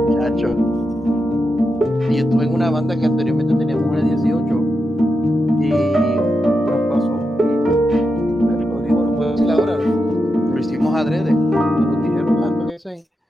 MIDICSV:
0, 0, Header, 1, 2, 480
1, 0, Start_track
1, 0, Key_signature, -2, "minor"
1, 0, Tempo, 983607
1, 878, Time_signature, 4, 2, 24, 8
1, 3272, Tempo, 967742
1, 6247, End_track
2, 0, Start_track
2, 0, Title_t, "Felt piano"
2, 0, Program_c, 0, 0
2, 0, Control_c, 0, 64, 127
2, 0, Note_on_c, 0, 38, 38
2, 0, Note_on_c, 0, 50, 33
2, 0, Note_on_c, 0, 53, 33
2, 0, Note_on_c, 0, 58, 33
2, 0, Note_on_c, 0, 62, 36
2, 0, Note_on_c, 0, 70, 67
2, 0, Note_on_c, 0, 72, 61
2, 34, Note_off_c, 0, 58, 0
2, 34, Note_on_c, 0, 58, 31
2, 36, Note_off_c, 0, 62, 0
2, 36, Note_on_c, 0, 62, 37
2, 143, Note_off_c, 0, 58, 0
2, 144, Note_off_c, 0, 62, 0
2, 159, Note_off_c, 0, 53, 0
2, 159, Note_on_c, 0, 53, 34
2, 278, Note_on_c, 0, 58, 31
2, 286, Note_on_c, 0, 62, 36
2, 350, Note_off_c, 0, 53, 0
2, 497, Note_off_c, 0, 58, 0
2, 501, Note_off_c, 0, 62, 0
2, 513, Note_on_c, 0, 58, 33
2, 520, Note_on_c, 0, 62, 36
2, 623, Note_off_c, 0, 58, 0
2, 627, Note_off_c, 0, 62, 0
2, 639, Note_off_c, 0, 50, 0
2, 639, Note_on_c, 0, 50, 35
2, 770, Note_on_c, 0, 58, 31
2, 772, Note_on_c, 0, 62, 35
2, 832, Note_off_c, 0, 50, 0
2, 874, Note_off_c, 0, 58, 0
2, 875, Note_off_c, 0, 62, 0
2, 875, Note_off_c, 0, 70, 0
2, 882, Note_on_c, 0, 69, 60
2, 887, Control_c, 0, 64, 0
2, 889, Note_off_c, 0, 38, 0
2, 889, Note_off_c, 0, 72, 0
2, 893, Note_on_c, 0, 48, 40
2, 966, Control_c, 0, 64, 127
2, 1003, Note_off_c, 0, 48, 0
2, 1012, Note_on_c, 0, 63, 36
2, 1013, Note_on_c, 0, 58, 31
2, 1113, Note_off_c, 0, 63, 0
2, 1114, Note_off_c, 0, 58, 0
2, 1128, Note_on_c, 0, 58, 35
2, 1242, Note_off_c, 0, 58, 0
2, 1249, Note_on_c, 0, 63, 33
2, 1250, Note_on_c, 0, 58, 31
2, 1461, Note_off_c, 0, 58, 0
2, 1461, Note_off_c, 0, 63, 0
2, 1472, Note_on_c, 0, 58, 32
2, 1476, Note_on_c, 0, 63, 38
2, 1581, Note_off_c, 0, 58, 0
2, 1583, Note_off_c, 0, 63, 0
2, 1598, Note_on_c, 0, 51, 35
2, 1708, Note_on_c, 0, 58, 33
2, 1715, Note_on_c, 0, 63, 40
2, 1787, Note_off_c, 0, 51, 0
2, 1818, Note_off_c, 0, 58, 0
2, 1821, Note_off_c, 0, 63, 0
2, 1823, Note_on_c, 0, 67, 59
2, 1832, Note_on_c, 0, 43, 41
2, 1834, Note_off_c, 0, 69, 0
2, 1947, Note_off_c, 0, 43, 0
2, 1959, Note_on_c, 0, 58, 35
2, 1959, Note_on_c, 0, 63, 39
2, 2061, Note_off_c, 0, 58, 0
2, 2062, Note_off_c, 0, 63, 0
2, 2068, Note_on_c, 0, 58, 35
2, 2187, Note_off_c, 0, 58, 0
2, 2194, Note_on_c, 0, 58, 33
2, 2196, Note_on_c, 0, 63, 36
2, 2413, Note_off_c, 0, 58, 0
2, 2414, Note_off_c, 0, 63, 0
2, 2433, Note_on_c, 0, 58, 37
2, 2435, Note_on_c, 0, 63, 41
2, 2541, Note_off_c, 0, 58, 0
2, 2542, Note_off_c, 0, 63, 0
2, 2546, Note_off_c, 0, 67, 0
2, 2554, Note_on_c, 0, 51, 35
2, 2675, Note_on_c, 0, 58, 35
2, 2676, Note_on_c, 0, 63, 36
2, 2746, Note_off_c, 0, 51, 0
2, 2783, Note_off_c, 0, 58, 0
2, 2783, Note_off_c, 0, 63, 0
2, 2785, Note_on_c, 0, 74, 71
2, 2792, Note_on_c, 0, 43, 45
2, 2802, Control_c, 0, 64, 0
2, 2886, Control_c, 0, 64, 127
2, 2900, Note_on_c, 0, 75, 76
2, 2909, Note_off_c, 0, 43, 0
2, 2909, Note_off_c, 0, 74, 0
2, 2910, Note_on_c, 0, 58, 37
2, 2915, Note_on_c, 0, 62, 37
2, 3014, Note_on_c, 0, 72, 65
2, 3019, Note_off_c, 0, 58, 0
2, 3021, Note_off_c, 0, 62, 0
2, 3026, Note_off_c, 0, 75, 0
2, 3026, Note_on_c, 0, 53, 39
2, 3141, Note_on_c, 0, 74, 73
2, 3142, Note_off_c, 0, 72, 0
2, 3148, Note_on_c, 0, 58, 36
2, 3150, Note_on_c, 0, 62, 40
2, 3219, Note_off_c, 0, 53, 0
2, 3257, Note_on_c, 0, 72, 71
2, 3265, Note_off_c, 0, 74, 0
2, 3369, Note_off_c, 0, 58, 0
2, 3370, Note_off_c, 0, 62, 0
2, 3387, Note_on_c, 0, 58, 35
2, 3391, Note_on_c, 0, 62, 41
2, 3498, Note_off_c, 0, 58, 0
2, 3500, Note_off_c, 0, 62, 0
2, 3503, Note_on_c, 0, 50, 35
2, 3613, Note_on_c, 0, 69, 71
2, 3624, Note_on_c, 0, 58, 39
2, 3626, Note_off_c, 0, 72, 0
2, 3626, Note_on_c, 0, 62, 43
2, 3701, Note_off_c, 0, 50, 0
2, 3737, Note_off_c, 0, 58, 0
2, 3738, Note_off_c, 0, 62, 0
2, 3742, Note_on_c, 0, 70, 81
2, 3744, Note_off_c, 0, 69, 0
2, 3750, Note_on_c, 0, 38, 48
2, 3761, Control_c, 0, 64, 0
2, 3851, Control_c, 0, 64, 127
2, 3870, Note_off_c, 0, 38, 0
2, 3873, Note_on_c, 0, 58, 38
2, 3874, Note_on_c, 0, 62, 39
2, 3983, Note_off_c, 0, 58, 0
2, 3983, Note_off_c, 0, 62, 0
2, 3991, Note_on_c, 0, 53, 42
2, 4111, Note_on_c, 0, 58, 40
2, 4116, Note_on_c, 0, 62, 38
2, 4186, Note_off_c, 0, 53, 0
2, 4335, Note_off_c, 0, 58, 0
2, 4337, Note_off_c, 0, 62, 0
2, 4357, Note_on_c, 0, 58, 42
2, 4358, Note_on_c, 0, 62, 46
2, 4465, Note_off_c, 0, 58, 0
2, 4466, Note_off_c, 0, 62, 0
2, 4474, Note_on_c, 0, 50, 43
2, 4596, Note_on_c, 0, 58, 38
2, 4599, Note_on_c, 0, 62, 44
2, 4666, Note_off_c, 0, 50, 0
2, 4698, Note_on_c, 0, 69, 80
2, 4703, Note_off_c, 0, 58, 0
2, 4705, Note_off_c, 0, 62, 0
2, 4709, Note_off_c, 0, 70, 0
2, 4709, Note_on_c, 0, 43, 51
2, 4724, Control_c, 0, 64, 0
2, 4793, Control_c, 0, 64, 127
2, 4827, Note_off_c, 0, 43, 0
2, 4830, Note_on_c, 0, 58, 43
2, 4836, Note_on_c, 0, 63, 44
2, 4938, Note_off_c, 0, 58, 0
2, 4942, Note_off_c, 0, 63, 0
2, 4954, Note_on_c, 0, 53, 43
2, 5074, Note_on_c, 0, 58, 41
2, 5075, Note_on_c, 0, 63, 42
2, 5143, Note_off_c, 0, 53, 0
2, 5291, Note_off_c, 0, 58, 0
2, 5292, Note_off_c, 0, 63, 0
2, 5303, Note_on_c, 0, 58, 38
2, 5303, Note_on_c, 0, 63, 45
2, 5413, Note_off_c, 0, 58, 0
2, 5413, Note_off_c, 0, 63, 0
2, 5430, Note_on_c, 0, 51, 43
2, 5544, Note_on_c, 0, 58, 45
2, 5547, Note_on_c, 0, 63, 46
2, 5620, Note_off_c, 0, 51, 0
2, 5652, Note_off_c, 0, 58, 0
2, 5654, Note_off_c, 0, 63, 0
2, 5658, Note_off_c, 0, 69, 0
2, 5660, Note_on_c, 0, 67, 78
2, 5668, Note_on_c, 0, 77, 39
2, 5670, Note_on_c, 0, 43, 51
2, 5682, Note_on_c, 0, 82, 39
2, 5702, Note_on_c, 0, 87, 40
2, 5784, Note_off_c, 0, 43, 0
2, 5785, Note_on_c, 0, 63, 47
2, 5786, Note_on_c, 0, 58, 44
2, 5894, Note_off_c, 0, 63, 0
2, 5895, Note_off_c, 0, 58, 0
2, 5913, Note_on_c, 0, 53, 43
2, 6033, Note_on_c, 0, 63, 50
2, 6035, Note_on_c, 0, 58, 41
2, 6103, Note_off_c, 0, 53, 0
2, 6247, Note_off_c, 0, 58, 0
2, 6247, Note_off_c, 0, 63, 0
2, 6247, Note_off_c, 0, 67, 0
2, 6247, Note_off_c, 0, 77, 0
2, 6247, Note_off_c, 0, 82, 0
2, 6247, Note_off_c, 0, 87, 0
2, 6247, End_track
0, 0, End_of_file